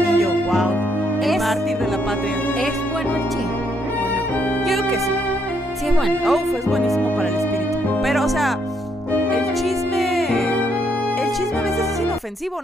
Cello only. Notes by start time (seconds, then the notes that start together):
Already playing: F4
0.54 D#4
1.80 C#4
3.04 A#3
3.88 A#4
4.30 G4
5.48 F4
6.68 D#4
7.85 C4
9.08 D#4
9.29 G4
9.50 F4
10.30 G4
10.72 G#4
11.53 G4
11.94 F4
12.15 D#4